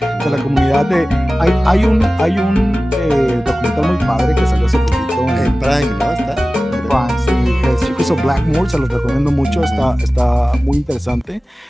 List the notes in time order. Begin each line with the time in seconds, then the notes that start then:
Already playing: A#1 F4 F5 F6
0.01 F5, cowbell, high conga, claves
0.20 A#3 A#4 G#5 A#5, cowbell, high conga
0.38 cowbell, high conga
0.56 D#2 F#4 F#5 F#6, high conga
0.74 A#3 A#4 A#5, cowbell, high conga, low conga, claves
0.93 C#4 C#5 C#6, high conga
1.10 C2 F5, cowbell, high conga
1.28 A#3 A#4 D#5 A#5, claves
1.47 F#3 F#4 F#5, cowbell, high conga
1.65 D#5, high conga
1.82 A#3 A#4 A#5, cowbell, high conga, claves
2.00 F2 C4 C5 F5 C6, cowbell
2.19 cowbell, high conga
2.37 F3 F4 F5, high conga, claves
2.55 A#1 A3 A4 A5, cowbell, high conga
2.73 F4 F5 F6, cowbell, high conga
2.92 C#5, cowbell, claves, maracas
3.10 A#3 A#4 F5 A#5, cowbell, high conga, maracas
3.28 cowbell, high conga, maracas
3.46 D#2 F#4 F5 F#5 F#6, high conga, maracas
3.64 A#3 A#4 A#5, cowbell, high conga, low conga, claves, maracas
3.83 C#4 C#5 D#5 C#6, high conga, maracas
4.00 C2 F5, cowbell, high conga, maracas
4.19 A#3 A#4 F#5 A#5, high conga, claves, maracas
4.37 F#3 F#4 F#5, cowbell, high conga, maracas
4.55 high conga, maracas
4.73 A#3 A#4 A#5, cowbell, high conga, claves, maracas
4.91 F2 C4 C5 A#5 C6, cowbell, high conga, maracas
5.09 A5, cowbell, high conga, maracas
5.27 F3 F4 F5, high conga, claves, maracas
5.45 A#1 A3 A4 A5, cowbell, high conga, maracas
5.64 F4 F5 F6, cowbell, high conga, maracas
5.82 C#5, cowbell, high conga, claves, maracas
6.00 A#3 A#4 F5 A#5, cowbell, high conga, maracas
6.19 cowbell, high conga, maracas
6.37 D#2 F#4 D#5 F#5 F#6, high conga, maracas
6.54 A#3 A#4 C#5 A#5, cowbell, high conga, low conga, claves, maracas
6.72 C#4 C#5 C#6, high conga, low conga, maracas
6.90 C2 C5, cowbell, high conga, maracas
7.09 A#3 A#4 A#5, claves, maracas
7.27 F#3 F#4 F#5, cowbell, maracas
7.46 C5, high conga, maracas
7.63 A#3 A#4 C5 A#5, cowbell, high conga, claves, maracas
7.81 F2 C4 A#4 C5 C6, cowbell, high conga, maracas
7.99 A4, cowbell, high conga, maracas
8.17 F3 F4 F5, low conga, claves, maracas
8.36 A#1 A3 A4 A5, cowbell, maracas
8.53 F4 F5 F6, cowbell, low conga, maracas
8.72 high conga, claves, maracas
8.90 A#4, high conga, maracas
9.09 C#5, high conga, maracas
9.26 D#2, high conga, maracas
9.45 F5, high conga, low conga, claves, maracas
9.63 F#5, high conga, maracas
9.81 C2, high conga, maracas
9.99 claves, maracas
10.17 high conga, maracas
10.35 high conga, maracas
10.54 high conga, claves, maracas
10.73 F2, high conga, maracas
10.91 high conga, maracas
11.09 C2, high conga, claves, maracas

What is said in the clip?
O sea, la comunidad de... Hay, hay un, hay un eh, documental muy padre que salió hace poquito. En, Prime, ¿no? ¿Está? En Prime, sí. Secrets of Blackmore, se los recomiendo mucho. está, está muy interesante.